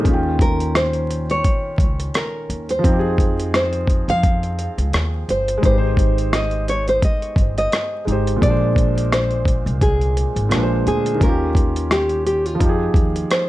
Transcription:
Already playing: G#4
0.00 D#3
0.04 D#2 C#4, kick, closed hi-hat
0.09 F4
0.13 G5
0.39 A#4, kick, closed hi-hat
0.60 closed hi-hat
0.75 C5, cross-stick, closed hi-hat
0.93 closed hi-hat
1.11 closed hi-hat
1.30 C#5, closed hi-hat
1.44 kick, closed hi-hat
1.78 C#2, kick, closed hi-hat
2.00 closed hi-hat
2.14 A#4, cross-stick, closed hi-hat
2.49 D#2, closed hi-hat
2.69 C5, closed hi-hat
2.79 F3
2.83 F2 C4, kick, closed hi-hat
2.88 D#4
2.93 G4
2.99 G#4
3.18 kick, closed hi-hat
3.40 closed hi-hat
3.54 C5, cross-stick, closed hi-hat
3.73 closed hi-hat
3.87 kick, closed hi-hat
4.08 F2 F5, closed hi-hat
4.23 kick, closed hi-hat
4.43 closed hi-hat
4.59 closed hi-hat
4.78 C#2, closed hi-hat
4.93 D#2, cross-stick, closed hi-hat
5.29 G1 C5, closed hi-hat
5.48 closed hi-hat
5.58 G#3
5.62 G#1 D#4 C5, kick, closed hi-hat
5.67 G4
5.71 B4
5.78 C5
5.97 kick, closed hi-hat
6.18 closed hi-hat
6.33 D#5, cross-stick, closed hi-hat
6.51 closed hi-hat
6.68 C#5, closed hi-hat
6.88 C5, closed hi-hat
7.02 D#5, kick, closed hi-hat
7.22 closed hi-hat
7.36 G1, kick, closed hi-hat
7.58 D#5, closed hi-hat
7.72 cross-stick, closed hi-hat
8.05 G#1 G#3 D#4, closed hi-hat
8.10 G4 C5
8.27 closed hi-hat
8.37 A#2
8.41 A#1 G#3 D5, kick, closed hi-hat
8.46 D4
8.50 C5
8.76 kick, closed hi-hat
8.98 closed hi-hat
9.12 C5, cross-stick, closed hi-hat
9.31 closed hi-hat
9.45 kick, closed hi-hat
9.66 C2, closed hi-hat
9.81 G#4, kick, closed hi-hat
10.01 closed hi-hat
10.17 closed hi-hat
10.36 G#1, closed hi-hat
10.49 A#1 A#2 G#3, cross-stick, closed hi-hat
10.54 D4 B4
10.63 C5
10.86 D2 G#4, closed hi-hat
11.06 closed hi-hat
11.15 D#3
11.20 D#2 C#4 A#4, kick, closed hi-hat
11.24 F4
11.29 G4
11.55 kick, closed hi-hat
11.76 closed hi-hat
11.91 G4, cross-stick, closed hi-hat
12.09 closed hi-hat
12.27 G4, closed hi-hat
12.46 F4, closed hi-hat
12.55 F3
12.59 F2 D#4, kick, closed hi-hat
12.64 G4
12.69 G#4
12.94 D#2, kick, closed hi-hat
13.16 closed hi-hat
13.31 C5, cross-stick, closed hi-hat

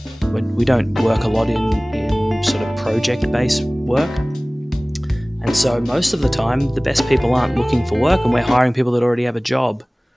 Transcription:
Already playing: D2 A3 B3 D4 F4
0.05 snare
0.22 G2 A3 B3 D4 E4, kick, closed hi-hat
0.59 G1, closed hi-hat
0.96 G3 B3 F4 A4, snare, closed hi-hat
1.16 B1 F4, kick
1.35 D4, snare, closed hi-hat
1.56 A4
1.72 D2 F4, kick, closed hi-hat
1.93 D4
2.09 G1 A4, kick, closed hi-hat
2.31 F4
2.47 G3 A3 B3 D4 F4 A4, snare, closed hi-hat
2.84 D4, open hi-hat
3.22 D2 A3 C4 E4 F#4, kick, closed hi-hat
3.60 closed hi-hat
3.97 D3 F#3 C4 E4, snare, closed hi-hat
4.16 D3, kick
4.35 closed hi-hat
4.72 D2, kick, closed hi-hat
5.09 A1, kick, closed hi-hat
5.47 D3 F#3 A3 C4 E4 F#4, snare, closed hi-hat
5.85 snare, open hi-hat
6.06 snare
6.22 A1 C#3 E4 G4 B4, kick, closed hi-hat
6.60 A1, closed hi-hat
6.97 A2 G3 B3 C#4 A4, snare, closed hi-hat
7.17 C#2 F4, kick
7.35 C4, snare, closed hi-hat
7.57 A4
7.73 E2 F4, closed hi-hat
7.95 C4
8.10 A1 A4, kick, closed hi-hat
8.32 F4
8.47 A2 G3 B3 C4 C#4, snare, closed hi-hat

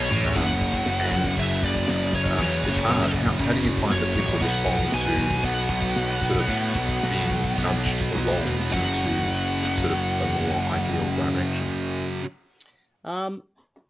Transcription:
Already playing: C#5
0.10 A1 A2, mid tom
0.23 floor tom
0.35 F#1 F#2 C#3 F#3 F#5, kick, open hi-hat
0.61 kick
0.74 kick
0.85 F#1, snare, open hi-hat
1.11 F#1, kick
1.24 kick
1.37 F#1 F#2 C#3 F#3 E5, kick, open hi-hat
1.62 F#1 D5, kick
1.75 kick
1.87 F#1, snare, open hi-hat
2.13 F#1 C#5, kick
2.26 kick
2.38 E2 F#2 C#3 F#3, kick, open hi-hat
2.64 F#1, kick
2.76 kick
2.88 F#1, snare, open hi-hat
3.14 kick
3.27 kick
3.39 F#1 F#2 C#3 F#3, kick, open hi-hat
3.65 kick
3.77 kick
3.89 F#1 C#5, snare, open hi-hat
4.15 A1, kick
4.28 kick
4.40 B1 B2 F#3 B3 F#5, kick, open hi-hat
4.66 kick
4.79 kick
4.92 B1 G#5, snare, open hi-hat
5.17 B1, kick
5.30 kick
5.43 B1 B2 F#3 B3 F#5, kick, open hi-hat
5.69 B1, kick
5.82 kick
5.95 B1, snare, open hi-hat
6.22 B1, kick
6.35 kick
6.47 A2 B2 F#3 B3, kick, open hi-hat
6.75 B1, kick
6.89 kick
7.03 B1, snare, open hi-hat
7.30 kick
7.44 kick
7.56 B1 B2 F#3 B3, kick, open hi-hat
7.86 kick
8.00 kick
8.15 B1, snare
8.31 snare
8.45 E1, snare
8.60 snare
8.72 F#1 F#2 C#3 F#3 F#5, kick, crash
9.64 snare
9.78 kick

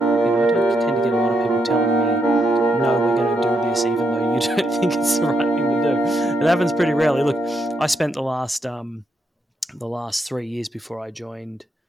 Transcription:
Already playing: A#3 D4 A#4
0.00 A#2 D5
0.17 A#3 F4 A#4 D5
0.36 A#3 A#4 D5
0.55 A#2 A#3 G4 A#4 D5
0.74 A#3 F4 A#4 D5
0.92 A#3 G4 A#4 D5
1.10 A#2 A#3 F#4 A#4 F#5
1.30 A#3 A#4 F#5
1.49 A#3 F4 A#4 F#5
1.67 A#2 A#3 D#4 A#4 F#5
1.86 A#3 A#4 F#5
2.04 A#3 A#4 F#5
2.22 A#2 A#3 D4 A#4 G#5
2.41 A#3 F4 A#4 G#5
2.59 A#3 A#4 G#5
2.79 A#2 A#3 G4 A#4 G#5
2.98 A#3 F4 A#4 G#5
3.17 A#3 G#4 A#4 G#5
3.36 A#2 A#3 F#4 A#4 F#5
3.56 A#3 A#4 F#5
3.76 A#3 F4 A#4 F#5
3.96 A#2 A#3 D#4 A#4 F#5
4.18 A#3 A#4 F#5
4.39 A#3 A#4 F#5
4.60 A#2 A#3 D4 A#4 F5

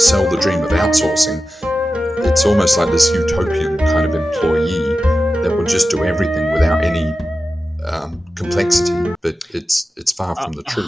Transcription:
0.07 D#2 C4 C5
0.36 D4 D5
0.67 D#2 D#4 D#5
0.77 F4
0.83 D#4
0.99 D#4 D#5
1.62 D#2 C4 C5
1.93 A#3 A#4
2.17 A#3
2.21 C4 C5
2.25 D#2
2.73 C4
2.78 C5
2.84 D#2 A#3 A#4
3.47 G3 G4
3.79 D#2 D#4 D#5
4.03 D5 D#5
4.36 C4 A#4
4.41 D#2 A#3
4.70 A#4
4.98 A#3
5.03 D#2 C4 C5
5.34 A#3 A#4
5.50 G#3 G#4
5.65 A#3 A#4
5.95 D#2 D#4 D#5
6.49 E5
6.58 D#2
6.63 D#5
6.79 E5
6.93 D#5
7.20 D#2
8.13 F2
8.44 F3 F4
8.74 F2
9.05 A3 A4

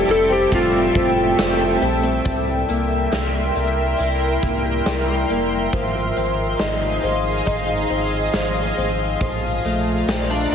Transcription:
Already playing: G3 C4 G4 A4 E5 G5 E6
0.06 F1 E4 G4, ride
0.11 C4 A4
0.30 C4 G4
0.50 F1 G3 A3 C4, kick, ride
0.55 F4 G4
0.95 F1 C4, kick, ride
1.37 F1 A3 C4, snare, ride, tambourine
1.42 G4
1.61 A4
1.82 A#1 E4, ride
2.03 C4
2.25 C2 G3 A#4 E5 G5 C6, kick, closed hi-hat
2.68 C2 A#3, closed hi-hat
3.12 C2 E4, snare, closed hi-hat
3.55 C2 G3, closed hi-hat
3.98 C2 E4, closed hi-hat
4.43 C2 A#3, kick, closed hi-hat
4.86 C2 G3, snare, closed hi-hat
5.29 F1 A#3, closed hi-hat
5.72 G#1 F3 G#4 D#5 F5, kick, closed hi-hat
6.16 G#1 C4, closed hi-hat
6.59 G#1 D#4, snare, closed hi-hat
7.03 G#1 F3, closed hi-hat
7.46 G#1 D#4, kick, closed hi-hat
7.90 G#1 C4, closed hi-hat
8.34 G#1 F3, snare, closed hi-hat
8.77 G#1 C4, closed hi-hat
9.21 A#1 F3 A3 D5 F5 A#5, kick, closed hi-hat
9.65 A#1 A3, closed hi-hat
10.07 A#1 C4, snare, closed hi-hat
10.30 D4

